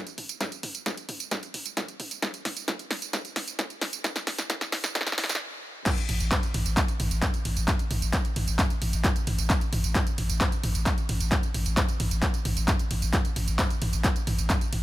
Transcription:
0.07 closed hi-hat, tambourine
0.18 mid tom, open hi-hat
0.29 closed hi-hat, tambourine
0.41 kick, snare, closed hi-hat, mid tom, tambourine
0.52 closed hi-hat, tambourine
0.63 mid tom, open hi-hat
0.75 closed hi-hat, tambourine
0.86 kick, snare, closed hi-hat, mid tom, tambourine
0.97 closed hi-hat, tambourine
1.09 mid tom, open hi-hat
1.20 closed hi-hat, tambourine
1.31 kick, snare, closed hi-hat, mid tom, tambourine
1.43 closed hi-hat, tambourine
1.54 mid tom, open hi-hat
1.66 closed hi-hat, tambourine
1.77 kick, snare, closed hi-hat, mid tom, tambourine
1.88 closed hi-hat, tambourine
2.00 mid tom, open hi-hat
2.11 closed hi-hat, tambourine
2.22 kick, snare, closed hi-hat, mid tom, tambourine
2.34 closed hi-hat, tambourine
2.45 snare, mid tom, open hi-hat
2.57 closed hi-hat, tambourine
2.68 kick, snare, closed hi-hat, mid tom, tambourine
2.79 closed hi-hat, tambourine
2.91 snare, mid tom, open hi-hat
3.02 closed hi-hat, tambourine
3.13 kick, snare, closed hi-hat, mid tom, tambourine
3.25 closed hi-hat, tambourine
3.36 snare, mid tom, open hi-hat
3.48 closed hi-hat, tambourine
3.59 kick, snare, closed hi-hat, mid tom, tambourine
3.70 closed hi-hat, tambourine
3.81 snare, mid tom, open hi-hat
3.93 closed hi-hat, tambourine
4.04 kick, snare, closed hi-hat, mid tom, tambourine
4.16 snare, closed hi-hat, tambourine
4.27 snare, mid tom, open hi-hat
4.38 snare, closed hi-hat, tambourine
4.50 kick, snare, closed hi-hat, mid tom, tambourine
4.61 snare, closed hi-hat, tambourine
4.72 snare, mid tom, open hi-hat
4.84 snare, closed hi-hat, tambourine
4.95 kick, snare, closed hi-hat, mid tom, tambourine
5.01 snare
5.07 snare, closed hi-hat, tambourine
5.12 snare
5.18 snare, mid tom, open hi-hat
5.24 snare
5.29 snare, closed hi-hat, tambourine
5.35 snare
5.86 kick, clap, closed hi-hat, mid tom, crash, tambourine
5.98 closed hi-hat, tambourine
6.09 A1, mid tom, open hi-hat, ride
6.20 A1, closed hi-hat, tambourine
6.32 kick, clap, closed hi-hat, mid tom, tambourine
6.43 closed hi-hat, tambourine
6.54 A1, mid tom, open hi-hat, ride
6.66 A1, closed hi-hat, tambourine
6.77 kick, clap, closed hi-hat, mid tom, tambourine
6.88 closed hi-hat, tambourine
7.00 A1, mid tom, open hi-hat, ride
7.11 A1, closed hi-hat, tambourine
7.22 kick, clap, closed hi-hat, mid tom, tambourine
7.34 closed hi-hat, tambourine
7.45 A1, mid tom, open hi-hat, ride
7.57 A1, closed hi-hat, tambourine
7.68 kick, clap, closed hi-hat, mid tom, tambourine
7.79 closed hi-hat, tambourine
7.91 A1, mid tom, open hi-hat, ride
8.02 A1, closed hi-hat, tambourine
8.13 kick, clap, closed hi-hat, mid tom, tambourine
8.25 closed hi-hat, tambourine
8.36 A1, mid tom, open hi-hat, ride
8.48 A1, closed hi-hat, tambourine
8.59 kick, clap, closed hi-hat, mid tom, tambourine
8.70 closed hi-hat, tambourine
8.82 A1, mid tom, open hi-hat, ride
8.93 A1, closed hi-hat, tambourine
9.04 kick, clap, closed hi-hat, mid tom, tambourine
9.16 closed hi-hat, tambourine
9.27 A1, mid tom, open hi-hat, ride
9.38 A1, closed hi-hat, tambourine
9.50 kick, clap, closed hi-hat, mid tom, tambourine
9.61 closed hi-hat, tambourine
9.73 A1, mid tom, open hi-hat, ride
9.84 A1, closed hi-hat, tambourine
9.95 kick, clap, closed hi-hat, mid tom, tambourine
10.07 closed hi-hat, tambourine
10.18 A1, mid tom, open hi-hat, ride
10.29 A1, closed hi-hat, tambourine
10.41 kick, clap, closed hi-hat, mid tom, tambourine
10.52 closed hi-hat, tambourine
10.63 A1, mid tom, open hi-hat, ride
10.75 A1, closed hi-hat, tambourine
10.86 kick, clap, closed hi-hat, mid tom, tambourine
10.98 closed hi-hat, tambourine
11.09 A1, mid tom, open hi-hat, ride
11.20 A1, closed hi-hat, tambourine
11.32 kick, clap, closed hi-hat, mid tom, tambourine
11.43 closed hi-hat, tambourine
11.54 A1, mid tom, open hi-hat, ride
11.66 A1, closed hi-hat, tambourine
11.77 kick, clap, closed hi-hat, mid tom, tambourine
11.89 closed hi-hat, tambourine
12.00 A1, mid tom, open hi-hat, ride
12.11 A1, closed hi-hat, tambourine
12.23 kick, clap, closed hi-hat, mid tom, tambourine
12.34 closed hi-hat, tambourine
12.45 A1, mid tom, open hi-hat, ride
12.57 A1, closed hi-hat, tambourine
12.68 kick, clap, closed hi-hat, mid tom, tambourine
12.79 closed hi-hat, tambourine
12.91 A1, mid tom, open hi-hat, ride
13.02 A1, closed hi-hat, tambourine
13.13 kick, clap, closed hi-hat, mid tom, tambourine
13.25 closed hi-hat, tambourine
13.36 A1, mid tom, open hi-hat, ride
13.48 A1, closed hi-hat, tambourine
13.59 kick, clap, closed hi-hat, mid tom, tambourine
13.70 closed hi-hat, tambourine
13.82 A1, mid tom, open hi-hat, ride
13.93 A1, closed hi-hat, tambourine
14.04 kick, clap, closed hi-hat, mid tom, tambourine
14.16 closed hi-hat, tambourine
14.27 A1, mid tom, open hi-hat, ride
14.38 A1, closed hi-hat, tambourine
14.50 kick, clap, closed hi-hat, mid tom, tambourine
14.61 closed hi-hat, tambourine
14.73 A1, mid tom, open hi-hat, ride

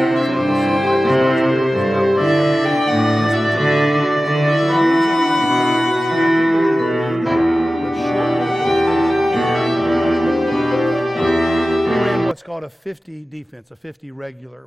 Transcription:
Already playing: C3 D3 C4 E4 C5 F#5
0.14 D4 E5
0.36 G2 D4 G5
0.59 E4
0.81 G4
1.04 C3 G4
1.27 E4
1.50 G4
1.72 G2 A4
1.95 G4
2.17 D3 E3 D4 E4 F#4 D5 E5
2.41 E4
2.63 D4 G5
2.87 A2 D4 F#5
3.09 E4
3.32 F#4 E5
3.55 D3 F#4 E5
3.78 D4
4.01 F#4
4.24 D3 A4 D5
4.47 E4 E5
4.70 E3 B3 E4 B4 F#5
4.94 E4
5.16 D4
5.39 B2 D4
5.63 E4
5.86 F#4
6.09 E3 F#4
6.32 E4
6.55 G4
6.79 B2 A4
7.02 E4
7.26 E2 D3 G3 A3 C4 E4 G4 F#5
7.49 E4
7.72 D4
7.95 B2 D4 D5
8.18 E4
8.41 G4 F#5
8.65 E2 G4 G5
8.87 E4 A5
9.10 G4 G5
9.32 B2 A4 F#5
9.55 E4 E5
9.78 E2 E4 D5
10.02 E4
10.25 D4 C5
10.47 B2 D4 B4
10.71 E4 C5
10.93 G4 D5
11.16 E2 G4 E5
11.39 E4
11.62 G4
11.85 B2 A4
12.08 E4

